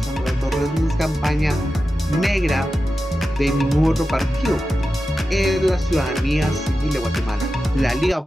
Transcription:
Already playing: string machine C#5 C#6
0.03 open hi-hat
0.16 analog polysynth F#3 B3 C#4 D4 A4, muted fingered electric bass stroke, kick, closed hi-hat, high woodblock
0.27 fingered electric bass B2, kick, clap, closed hi-hat
0.41 closed hi-hat
0.52 fingered electric bass D2, analog polysynth F#3 C#4 D4 E4 A4, open hi-hat, high woodblock
0.66 closed hi-hat
0.76 fingered electric bass A1, analog polysynth F#3 C#4 D4 E4 A4, kick, closed hi-hat
0.90 fingered electric bass A1, closed hi-hat, high woodblock
1.01 open hi-hat
1.15 fingered electric bass D2, closed hi-hat
1.25 analog polysynth F#3 C#4 D4 E4 F#4, kick, clap, closed hi-hat
1.39 fingered electric bass F#2, closed hi-hat
1.50 analog polysynth F#3 C#4 D4 E4 F#4, open hi-hat
1.64 fingered electric bass D2
1.75 fingered electric bass E2, analog polysynth F#3 B3 D4 E4 G#4, string machine C#5 C#6, kick, closed hi-hat
1.88 closed hi-hat
2.00 open hi-hat
2.12 analog polysynth F#3 B3 D4 E4 G#4, closed hi-hat
2.24 fingered electric bass E1, kick, clap, closed hi-hat
2.38 closed hi-hat
2.48 fingered electric bass F#2, analog polysynth F#3 A3 C#4 E4 G#4, open hi-hat
2.62 closed hi-hat
2.73 fingered electric bass F#1, analog polysynth F#3 A3 C#4 E4 G#4, kick, closed hi-hat
2.87 closed hi-hat
2.98 open hi-hat
3.11 fingered electric bass E2, closed hi-hat
3.22 analog polysynth F#3 A3 C#4 E4 F#4, kick, clap, closed hi-hat
3.36 closed hi-hat, high woodblock
3.47 analog polysynth F#3 B3 C#4 D4 G#4, muted fingered electric bass stroke, open hi-hat
3.60 fingered electric bass B1, high woodblock
3.71 analog polysynth F#3 B3 C#4 D4 A4, kick, closed hi-hat
3.85 fingered electric bass A2, clap, closed hi-hat
3.96 open hi-hat
4.10 analog polysynth F#3 B3 C#4 D4 A4, muted fingered electric bass stroke, kick, closed hi-hat, high woodblock
4.20 fingered electric bass B2, kick, clap, closed hi-hat
4.34 closed hi-hat
4.45 fingered electric bass D2, analog polysynth F#3 C#4 D4 E4 A4, open hi-hat, high woodblock
4.59 closed hi-hat
4.70 fingered electric bass A1, analog polysynth F#3 C#4 D4 E4 A4, kick, closed hi-hat
4.83 fingered electric bass A1, closed hi-hat, high woodblock
4.94 open hi-hat
5.08 fingered electric bass D2, closed hi-hat
5.19 analog polysynth F#3 C#4 D4 E4 F#4, kick, clap, closed hi-hat
5.32 fingered electric bass F#2, closed hi-hat
5.44 analog polysynth F#3 C#4 D4 E4 F#4, open hi-hat
5.57 fingered electric bass D2
5.68 analog polysynth F#3 B3 D4 E4 G#4, kick, closed hi-hat
5.82 closed hi-hat
5.93 open hi-hat
6.06 analog polysynth F#3 B3 D4 E4 G#4, muted fingered electric bass stroke, closed hi-hat
6.17 fingered electric bass E1, kick, clap, closed hi-hat
6.31 closed hi-hat
6.42 fingered electric bass F#2, analog polysynth F#3 A3 C#4 E4 G#4, open hi-hat
6.55 closed hi-hat
6.66 fingered electric bass F#1, analog polysynth F#3 A3 C#4 E4 G#4, kick, closed hi-hat
6.80 closed hi-hat
6.91 open hi-hat
7.04 fingered electric bass E2, closed hi-hat
7.16 analog polysynth F#3 A3 C#4 E4 F#4, kick, clap, closed hi-hat
7.29 closed hi-hat, high woodblock
7.40 analog polysynth F#3 B3 C#4 D4 G#4, muted fingered electric bass stroke, open hi-hat
7.54 fingered electric bass B1, high woodblock
7.65 analog polysynth F#3 B3 C#4 D4 A4, muted fingered electric bass stroke, kick, closed hi-hat
7.78 fingered electric bass A2, clap, closed hi-hat
7.90 open hi-hat
8.03 analog polysynth F#3 B3 C#4 D4 A4, muted fingered electric bass stroke, kick, closed hi-hat, high woodblock

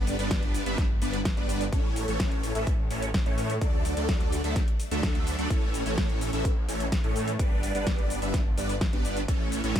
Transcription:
Already playing: detuned saw bass G1, supersaw synth G3 B3 D4 B4 D5
0.07 open hi-hat, shaker
0.19 detuned saw bass G1, supersaw synth G3 B3 D4 B4 D5, closed hi-hat, shaker
0.31 kick, snare, closed hi-hat, shaker
0.43 closed hi-hat
0.54 open hi-hat, shaker
0.66 detuned saw bass G1, supersaw synth G3 B3 D4 B4 E5, closed hi-hat, shaker
0.78 kick, snare, closed hi-hat, shaker
1.02 detuned saw bass G1, supersaw synth G3 B3 D4 B4 D5, open hi-hat, shaker
1.13 closed hi-hat, shaker
1.25 kick, snare, closed hi-hat, shaker
1.37 detuned saw bass G1, supersaw synth G3 B3 D4 B4 D5, closed hi-hat
1.49 open hi-hat, shaker
1.61 closed hi-hat, shaker
1.72 detuned saw bass A1, supersaw synth E3 A3 C#4 A4 C#5, kick, closed hi-hat, shaker
1.96 open hi-hat, shaker
2.08 detuned saw bass A1, supersaw synth E3 A3 C#4 A4 C#5, closed hi-hat, shaker
2.20 kick, snare, closed hi-hat, shaker
2.32 closed hi-hat
2.43 open hi-hat, shaker
2.55 detuned saw bass A1, supersaw synth E3 A3 C#4 A4 E5, closed hi-hat, shaker
2.67 kick, closed hi-hat, shaker
2.91 detuned saw bass A1, supersaw synth E3 A3 C#4 A4 C#5, open hi-hat, shaker
3.02 closed hi-hat, shaker
3.14 kick, snare, closed hi-hat, shaker
3.26 detuned saw bass A2, supersaw synth E3 A3 C#4 A4 C#5, closed hi-hat
3.38 open hi-hat, shaker
3.50 closed hi-hat, shaker
3.61 detuned saw bass D2, supersaw synth F#3 A3 D4 A4 D5, kick, closed hi-hat, shaker
3.85 open hi-hat, shaker
3.97 detuned saw bass D2, supersaw synth F#3 A3 D4 A4 D5, closed hi-hat, shaker
4.09 kick, snare, closed hi-hat, shaker
4.20 closed hi-hat
4.32 open hi-hat, shaker
4.44 detuned saw bass D2, supersaw synth F#3 A3 D4 A4 E5, closed hi-hat, shaker
4.56 kick, snare, closed hi-hat, shaker
4.68 closed hi-hat
4.80 open hi-hat, shaker
4.91 detuned saw bass D2, supersaw synth F#3 A3 D4 A4 E5, closed hi-hat, shaker
5.03 kick, snare, closed hi-hat, shaker
5.15 closed hi-hat
5.27 open hi-hat, shaker
5.39 detuned saw bass D2, supersaw synth F#3 A3 D4 A4 D5, closed hi-hat, shaker
5.50 detuned saw bass A1, supersaw synth E3 A3 C#4 A4 C#5, kick, closed hi-hat, shaker
5.74 open hi-hat, shaker
5.86 detuned saw bass A1, supersaw synth E3 A3 C#4 A4 C#5, closed hi-hat, shaker
5.98 kick, snare, closed hi-hat, shaker
6.09 closed hi-hat
6.21 open hi-hat, shaker
6.33 detuned saw bass A1, supersaw synth E3 A3 C#4 A4 E5, closed hi-hat, shaker
6.45 kick, closed hi-hat, shaker
6.68 detuned saw bass A1, supersaw synth E3 A3 C#4 A4 C#5, open hi-hat, shaker
6.80 closed hi-hat, shaker
6.92 kick, snare, closed hi-hat, shaker
7.04 detuned saw bass A2, supersaw synth E3 A3 C#4 A4 C#5, closed hi-hat
7.16 open hi-hat, shaker
7.28 closed hi-hat, shaker
7.39 detuned saw bass G1, supersaw synth G3 B3 D4 B4 D5, kick, closed hi-hat, shaker
7.63 open hi-hat, shaker
7.75 detuned saw bass G1, supersaw synth G3 B3 D4 B4 D5, closed hi-hat, shaker
7.87 kick, snare, closed hi-hat, shaker
7.98 closed hi-hat
8.10 open hi-hat, shaker
8.22 detuned saw bass G1, supersaw synth G3 B3 D4 B4 E5, closed hi-hat, shaker
8.34 kick, snare, closed hi-hat, shaker
8.57 detuned saw bass G1, supersaw synth G3 B3 D4 B4 D5, open hi-hat, shaker
8.69 closed hi-hat, shaker
8.81 kick, snare, closed hi-hat, shaker
8.93 detuned saw bass G1, supersaw synth G3 B3 D4 B4 D5, closed hi-hat
9.05 open hi-hat, shaker
9.17 closed hi-hat, shaker
9.28 detuned saw bass A1, supersaw synth E3 A3 C#4 A4 C#5, kick, closed hi-hat, shaker
9.52 open hi-hat, shaker
9.64 detuned saw bass A1, supersaw synth E3 A3 C#4 A4 C#5, closed hi-hat, shaker
9.76 kick, snare, closed hi-hat, shaker

